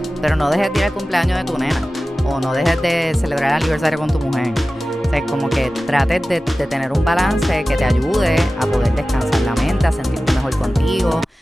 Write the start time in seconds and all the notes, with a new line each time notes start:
Already playing: C3 F#3 C4 D#4 F4
0.04 C4, closed hi-hat
0.16 closed hi-hat
0.28 C4 F#4, kick, closed hi-hat
0.40 D#4, closed hi-hat
0.52 F#4 C5, closed hi-hat
0.64 closed hi-hat
0.76 C5, kick, snare, closed hi-hat
0.88 D#5, closed hi-hat
1.00 C4, closed hi-hat
1.11 closed hi-hat
1.23 C3 F#3 C4 D#4 G#4, kick, closed hi-hat
1.35 D#4, closed hi-hat
1.47 F#4, closed hi-hat
1.59 closed hi-hat
1.71 F4 C5, kick, snare, closed hi-hat
1.83 D#5, closed hi-hat
1.95 C4, snare, closed hi-hat
2.07 closed hi-hat
2.18 C4 F#4, kick, closed hi-hat
2.30 D#4, closed hi-hat
2.42 F#4 C5, closed hi-hat
2.54 closed hi-hat
2.66 C5, kick, snare, closed hi-hat
2.78 D#5, closed hi-hat
2.90 C4, closed hi-hat
3.02 closed hi-hat
3.14 A#2 A#3 C#4 F4 A#4, kick, closed hi-hat
3.26 C#4, closed hi-hat
3.38 F4, closed hi-hat
3.50 closed hi-hat
3.61 D#4 A#4, kick, snare, closed hi-hat
3.73 C#5, closed hi-hat
3.85 A#3, closed hi-hat
3.97 closed hi-hat
4.09 A#3 F4, kick, closed hi-hat
4.21 C#4, closed hi-hat
4.33 F4, closed hi-hat
4.45 closed hi-hat
4.57 A#4, kick, snare, closed hi-hat
4.69 C#5, closed hi-hat
4.80 A#3 A#4, closed hi-hat
4.93 closed hi-hat
5.04 A#2 A#3 C#4 F4 A#4, kick, closed hi-hat
5.16 C#4, closed hi-hat
5.28 F4, closed hi-hat
5.40 closed hi-hat
5.52 A#4, kick, snare, closed hi-hat
5.64 C#5, closed hi-hat
5.76 A#3, snare, closed hi-hat
5.88 closed hi-hat
6.00 A#3, kick, closed hi-hat
6.12 C#4, closed hi-hat
6.23 A#4, closed hi-hat
6.36 closed hi-hat
6.47 A#3, kick, snare, closed hi-hat
6.59 C#4, closed hi-hat
6.71 C#4, closed hi-hat
6.83 closed hi-hat
6.95 G#1 G#2 D#3 G#3 C4 D#4 G#4 C5, kick, closed hi-hat, cabasa
7.07 closed hi-hat
7.19 G#1 C4 G#4, closed hi-hat, cabasa
7.31 G#1 D#4, closed hi-hat, cabasa
7.43 G#1 G#4, kick, snare, closed hi-hat, cabasa
7.54 closed hi-hat
7.66 G#1 C5, closed hi-hat, cabasa
7.78 G#1 G#3, closed hi-hat, cabasa
7.90 D#2 G#3, kick, closed hi-hat, cabasa
8.02 closed hi-hat
8.14 G#1 C4 C#5, closed hi-hat, cabasa
8.26 G#1 D#4, closed hi-hat, cabasa
8.38 G#1 G#4 C5, kick, snare, closed hi-hat, cabasa
8.50 closed hi-hat
8.62 G#1 G#4 C5, closed hi-hat, cabasa
8.73 G#1 G#3, closed hi-hat, cabasa
8.85 G#1 G#2 G#3 C4 D#4 G#4 C5, kick, closed hi-hat, cabasa
8.97 closed hi-hat
9.09 G#1 C4 A#4, closed hi-hat, cabasa
9.21 G#1 D#4, closed hi-hat, cabasa
9.33 G#1 G#4, kick, snare, closed hi-hat, cabasa
9.45 closed hi-hat
9.57 G#1 G#4 C5, snare, closed hi-hat, cabasa
9.69 G#1 G#3, closed hi-hat, cabasa
9.81 C2 G#3, kick, closed hi-hat, cabasa
9.92 closed hi-hat
10.04 C2 C4, closed hi-hat, cabasa
10.16 C2 D#4, closed hi-hat, cabasa
10.28 G#1 G#4, kick, snare, closed hi-hat, cabasa
10.40 closed hi-hat
10.52 G#1 C5, closed hi-hat, cabasa
10.64 G#1 G#3, closed hi-hat, cabasa
10.76 A#1 A#2 F3 A#3 C#4 F4 A#4, kick, closed hi-hat, cabasa
10.88 closed hi-hat
10.99 A#1 C#4 A#4, closed hi-hat, cabasa
11.11 A#1 F4, closed hi-hat, cabasa